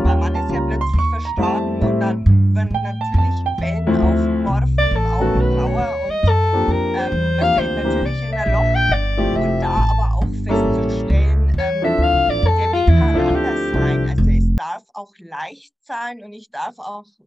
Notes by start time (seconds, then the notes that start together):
Already playing: G3 A#3 C#4 F4
0.05 D#2
0.09 G5
0.35 A5
0.49 C#2 G3 A#3 C#4 F4
0.54 A#5
0.81 C6
0.93 D#2
0.99 C#6
1.25 A#5
1.37 F2 G3 A3 C4 E4
1.43 A5
1.82 A2 G3 A3 C4 E4
2.26 G2
2.71 A2 G5
3.01 A5
3.14 F2
3.18 A5
3.46 G5
3.58 E2
3.63 E5
3.87 D2 F3 A3 C4 E4
4.02 D2
4.47 C2
4.78 D5
4.91 A1
4.96 A4
5.20 D#3 A3 B3 C#4 F#4
5.35 B1
5.41 B4
5.67 C#5
5.78 D#2
6.09 D#5, muted upright bass stroke
6.23 F#2
6.29 A4
6.53 F3 A#3 C4 D4 G4
6.68 F2
6.72 A#4
6.99 C5
7.12 E2
7.41 F3 A#3 C4 D4 G4 F5
7.57 D2 C5
7.84 E3 A#3 C4 D4 G4
8.01 C2
8.06 D5
8.33 E5
8.46 A#1
8.76 G5
8.89 G1
8.93 D5
9.17 F3 A3 C4 E4 G4
9.33 F1 E5
9.63 A5
9.77 A1
10.22 G1
10.49 G3 A#3 C#4 E4 A4
10.64 A1
11.10 C#2
11.54 E2
11.58 C#5
11.82 F3 C4 D4 E4 A4 E5
11.98 D2
12.03 F5
12.12 C2
12.27 A1 D5
12.43 F2
12.47 A4
12.73 F4
12.87 E2 E4
13.01 D2
13.14 C2 F3 C4 D4 E4 A4
13.18 F4
13.30 D2
13.36 G4
13.74 C2 F3 C4 D4 E4 A4
14.18 F1